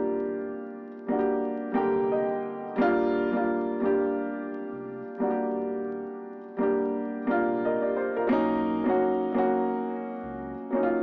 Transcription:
0.00 1.07 G3 medium
0.00 1.08 A#3 medium
0.00 1.10 D4 medium
0.00 2.81 F4 medium
0.00 0.92 G4 medium
0.04 0.53 D#1 loud
1.07 1.66 G3 medium
1.07 1.67 A#3 medium
1.07 1.68 D4 medium
1.12 1.17 F#4 medium
1.19 1.72 G4 medium
1.72 2.63 G3 medium
1.72 2.64 A#3 medium
1.72 2.07 G5 medium
1.76 2.65 D3 medium
1.76 2.66 G4 medium
1.95 2.26 F1 medium
2.12 2.76 D#5 medium
2.76 3.29 D#1 medium
2.76 3.22 G3 loud
2.76 3.23 A#3 medium
2.80 3.24 D4 medium
2.80 3.25 F4 loud
3.31 3.74 G3 medium
3.31 3.76 A#3 medium
3.31 3.76 D4 medium
3.37 3.77 F4 medium
3.80 4.99 G3 medium
3.80 5.00 A#3 medium
3.80 5.01 D4 medium
3.86 5.02 G4 medium
4.72 5.03 F1 medium
5.18 6.37 G3 medium
5.18 6.38 A#3 medium
5.18 6.39 D4 medium
5.23 5.29 F#4 medium
5.30 6.43 G4 medium
5.55 6.05 D#1 loud
6.57 7.17 G3 medium
6.57 7.18 A#3 medium
6.61 7.19 D4 medium
6.61 7.20 G4 medium
7.25 8.15 G3 medium
7.25 8.16 A#3 medium
7.29 8.17 D4 medium
7.29 7.64 F4 loud
7.47 7.78 F1 medium
7.65 7.82 A#4 medium
7.65 7.82 D#5 medium
7.82 7.96 G4 medium
7.82 7.96 D5 medium
7.96 8.15 G4 medium
7.96 8.15 C5 medium
8.16 8.49 F4 medium
8.16 8.49 A#4 medium
8.27 8.74 F#3 loud
8.27 8.74 A#3 loud
8.27 8.75 C#4 medium
8.31 8.81 B1 loud
8.31 8.76 D#4 loud
8.84 9.27 F#3 medium
8.84 9.28 A#3 medium
8.84 9.29 C#4 medium
8.89 9.30 F#4 medium
9.32 10.51 F#3 medium
9.32 10.52 A#3 medium
9.32 10.53 C#4 medium
9.38 10.54 F#4 loud
10.23 10.54 C#2 medium
10.71 11.02 F#3 medium
10.71 11.02 A#3 medium
10.71 11.02 C#4 medium
10.76 10.82 D#4 medium
10.83 11.02 F4 medium

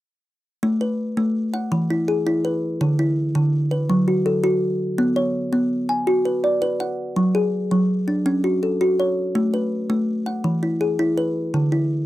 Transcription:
0.63 0.99 A3 medium
0.81 1.35 B4 medium
1.17 1.53 A3 medium
1.54 1.90 F#5 medium
1.72 2.08 E3 medium
1.90 2.25 E4 medium
2.08 2.62 G#4 medium
2.27 2.62 E4 medium
2.45 2.99 B4 medium
2.81 3.17 D3 medium
2.99 3.53 E4 medium
3.35 3.71 D3 medium
3.71 4.07 B4 medium
3.90 4.26 F#3 medium
4.08 4.42 F#4 medium
4.26 4.80 A4 medium
4.44 4.80 F#4 medium
4.98 5.34 B3 medium
5.16 5.71 C#5 medium
5.53 5.89 B3 medium
5.89 6.43 G#5 medium
6.07 6.43 F#4 medium
6.25 6.61 B4 medium
6.44 6.98 D5 medium
6.62 6.98 B4 medium
6.80 7.34 F#5 medium
7.16 7.53 F#3 medium
7.35 7.89 G#4 medium
7.71 8.07 F#3 medium
8.08 8.62 D4 medium
8.26 8.62 C#4 medium
8.44 8.80 F#4 medium
8.63 9.17 A4 medium
8.81 9.17 F#4 medium
9.00 9.54 C#5 medium
9.35 9.71 A3 medium
9.54 10.08 B4 medium
9.90 10.26 A3 medium
10.26 10.62 F#5 medium
10.44 10.81 E3 medium
10.63 10.98 E4 medium
10.81 11.35 G#4 medium
10.99 11.35 E4 medium
11.18 11.72 B4 medium
11.54 11.90 D3 medium
11.72 12.05 E4 medium

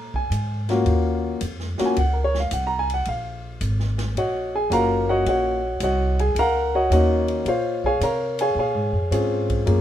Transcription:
0.00 0.29 A#2 medium
0.00 0.11 A#5 medium
0.14 0.83 G#5 medium
0.14 kick medium
0.30 0.84 G#2 medium
0.30 hi-hat pedal medium
0.30 ride medium
0.69 1.38 A#3 medium
0.69 1.39 C#4 medium
0.69 1.39 F4 medium
0.69 1.39 F#4 medium
0.69 snare soft
0.69 ride soft
0.85 1.39 D#2 medium
0.85 ride medium
1.41 1.77 F2 medium
1.41 hi-hat pedal medium
1.41 ride medium
1.60 snare soft
1.78 1.95 A#3 medium
1.78 1.95 C#4 medium
1.78 1.95 F4 medium
1.78 1.95 F#4 medium
1.78 muted upright bass stroke soft
1.78 snare soft
1.78 ride medium
1.86 1.95 G#5 medium
1.96 2.50 C#2 medium
1.96 2.16 F#5 medium
1.96 ride medium
2.13 2.33 A#4 medium
2.24 2.38 C#5 medium
2.34 snare soft
2.40 2.50 F5 medium
2.51 3.05 C2 medium
2.51 2.71 F#5 medium
2.51 hi-hat pedal medium
2.51 ride medium
2.67 2.87 A#5 loud
2.79 2.92 G#5 loud
2.90 ride medium
2.94 3.04 F#5 medium
3.05 3.60 A#1 medium
3.05 3.59 F5 medium
3.05 ride medium
3.61 4.14 G#1 medium
3.61 hi-hat pedal medium
3.61 ride medium
3.80 snare soft
3.98 snare soft
3.98 ride soft
4.15 4.69 A#1 medium
4.15 4.54 F#4 medium
4.15 4.54 C#5 medium
4.15 4.54 D#5 medium
4.15 4.54 F#5 medium
4.15 ride medium
4.55 4.71 G#4 medium
4.55 4.72 G#5 medium
4.70 5.24 F#1 medium
4.70 5.56 A#3 medium
4.70 5.57 C#4 medium
4.70 5.57 F4 medium
4.70 5.09 F#4 medium
4.70 5.09 A#4 medium
4.70 5.09 F5 medium
4.70 5.08 F#5 medium
4.70 5.09 A#5 loud
4.70 hi-hat pedal soft
4.70 ride medium
5.09 5.26 F#4 medium
5.09 5.26 C#5 medium
5.09 5.26 D#5 medium
5.09 5.26 F#5 loud
5.26 5.79 A#1 medium
5.26 5.82 F#4 medium
5.26 5.82 C#5 medium
5.26 5.82 D#5 medium
5.26 5.82 F#5 medium
5.26 ride medium
5.80 6.34 C2 medium
5.80 6.19 F#4 medium
5.80 6.19 C#5 medium
5.80 6.19 D#5 medium
5.80 6.19 F#5 medium
5.80 hi-hat pedal medium
5.80 ride medium
6.19 6.36 G#4 medium
6.19 6.36 G#5 medium
6.19 ride medium
6.35 6.89 C#2 medium
6.35 ride medium
6.39 6.75 A#4 medium
6.39 6.75 F5 medium
6.39 6.74 F#5 medium
6.39 6.75 A#5 loud
6.75 6.91 F#4 medium
6.75 6.91 C#5 medium
6.75 6.91 D#5 medium
6.75 6.91 F#5 medium
6.90 7.44 D#2 medium
6.90 7.46 A#3 medium
6.90 7.47 C#4 medium
6.90 7.46 D#4 medium
6.90 7.47 F#4 medium
6.90 7.47 C#5 medium
6.90 7.81 D#5 medium
6.90 7.43 F#5 medium
6.90 hi-hat pedal medium
6.90 ride medium
7.28 ride soft
7.45 7.99 A#2 medium
7.45 7.84 F4 medium
7.45 7.84 C5 medium
7.45 7.84 C#5 medium
7.45 7.84 F5 medium
7.45 ride medium
7.84 8.02 G#4 medium
7.84 8.02 C#5 medium
7.84 8.02 F5 medium
7.84 8.02 G#5 loud
7.84 kick soft
8.01 8.54 C3 medium
8.01 8.40 A#4 medium
8.01 8.39 C#5 medium
8.01 8.39 F5 medium
8.01 8.39 A#5 medium
8.01 hi-hat pedal medium
8.01 ride medium
8.39 8.57 G#4 medium
8.39 8.57 C#5 medium
8.39 8.57 F5 medium
8.39 8.57 G#5 medium
8.39 ride medium
8.55 8.75 A#2 medium
8.59 9.11 G#4 medium
8.59 9.47 C#5 medium
8.59 9.47 F5 medium
8.59 9.47 G#5 medium
8.75 8.92 G#2 medium
8.92 9.10 F2 medium
9.11 9.65 G#2 medium
9.11 9.66 C4 medium
9.11 9.65 C#4 medium
9.11 9.65 F4 medium
9.11 9.65 G#4 medium
9.11 hi-hat pedal medium
9.11 ride medium
9.50 kick medium
9.50 ride medium
9.66 9.80 F#2 medium
9.66 9.80 A#3 medium
9.66 9.80 C#4 medium
9.66 9.80 F4 medium
9.66 9.80 G#4 medium
9.66 ride medium

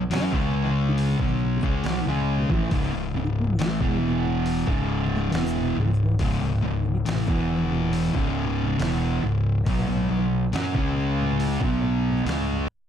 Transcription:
0.11 0.32 F#2 medium
0.11 0.33 F#3 medium
0.11 0.32 C#4 loud
0.11 snare loud
0.11 open hi-hat medium
0.32 1.16 C#2 loud
0.32 1.18 C#3 medium
0.32 1.19 G#3 loud
0.32 1.19 C#4 loud
0.32 kick loud
0.98 open hi-hat medium
1.19 1.60 B1 medium
1.19 1.62 B2 medium
1.19 1.62 F#3 medium
1.19 1.62 B3 loud
1.19 kick loud
1.63 1.84 C#2 medium
1.63 1.84 C#3 medium
1.63 1.85 G#3 loud
1.63 kick loud
1.84 2.05 B1 medium
1.84 2.06 B2 medium
1.84 2.06 F#3 medium
1.84 snare medium
1.84 open hi-hat soft
2.07 2.48 C#2 medium
2.07 2.50 C#3 loud
2.07 2.50 G#3 loud
2.07 2.50 C#4 loud
2.50 2.71 A1 medium
2.50 2.71 A2 medium
2.50 2.72 E3 loud
2.50 kick loud
2.71 2.92 C#1 loud
2.71 2.93 C#2 medium
2.71 2.93 G#2 loud
2.71 kick loud
2.71 open hi-hat medium
2.94 3.15 C#1 medium
2.94 3.15 C#2 medium
2.94 3.15 G#2 medium
3.15 3.56 C#1 medium
3.15 3.51 C#2 medium
3.15 3.51 G#2 medium
3.59 3.80 A1 medium
3.59 3.80 A2 loud
3.59 3.80 E3 loud
3.59 snare loud
3.59 open hi-hat medium
3.81 4.64 E1 loud
3.81 4.67 E2 medium
3.81 4.67 B2 loud
3.81 4.68 E3 medium
3.81 kick loud
4.46 open hi-hat medium
4.67 5.29 C#1 medium
4.67 5.32 C#2 medium
4.67 5.32 G#2 medium
4.67 5.33 C#3 medium
4.67 kick loud
5.32 5.74 E1 medium
5.32 5.75 E2 medium
5.32 5.76 B2 medium
5.32 5.76 E3 medium
5.32 snare loud
5.32 open hi-hat medium
5.76 6.17 C#1 medium
5.76 6.12 C#2 medium
5.76 6.12 G#2 medium
6.19 6.40 C#1 loud
6.19 6.40 C#2 medium
6.19 6.40 G#2 loud
6.19 kick medium
6.19 open hi-hat medium
6.41 6.62 C#1 medium
6.41 6.61 C#2 medium
6.41 6.62 G#2 medium
6.62 7.04 C#1 medium
6.62 6.98 C#2 medium
6.62 6.98 G#2 medium
7.05 7.27 A1 medium
7.05 7.26 A2 loud
7.05 7.27 E3 loud
7.05 snare loud
7.05 open hi-hat medium
7.27 8.11 E1 loud
7.27 8.13 E2 medium
7.27 8.14 B2 medium
7.27 8.14 E3 loud
7.27 kick loud
7.93 open hi-hat medium
8.14 8.76 C#1 medium
8.14 8.78 C#2 medium
8.14 8.79 G#2 loud
8.14 8.79 C#3 loud
8.14 kick loud
8.79 9.21 E1 medium
8.79 9.22 E2 medium
8.79 9.22 B2 medium
8.79 9.22 E3 medium
8.79 snare medium
8.79 open hi-hat medium
9.23 9.64 C#1 medium
9.23 9.58 C#2 medium
9.23 9.58 G#2 medium
9.66 9.87 B1 loud
9.66 9.86 B2 medium
9.66 9.87 F#3 loud
9.66 kick loud
9.66 open hi-hat medium
9.88 10.09 B1 medium
9.88 10.08 B2 medium
9.88 10.08 F#3 medium
10.09 10.51 B1 medium
10.09 10.45 B2 medium
10.09 10.45 F#3 medium
10.53 10.74 F#2 medium
10.53 10.74 F#3 loud
10.53 10.74 C#4 loud
10.53 snare loud
10.53 open hi-hat medium
10.74 11.58 C#2 loud
10.74 11.60 C#3 loud
10.74 11.60 G#3 loud
10.74 11.61 C#4 loud
10.74 kick loud
11.40 open hi-hat medium
11.60 12.22 B1 medium
11.60 12.24 B2 medium
11.60 12.24 F#3 medium
11.60 12.25 B3 medium
11.60 kick loud
12.25 12.66 C#2 loud
12.25 12.68 C#3 medium
12.25 12.68 G#3 medium
12.25 12.68 C#4 medium
12.25 open hi-hat medium
12.29 snare loud

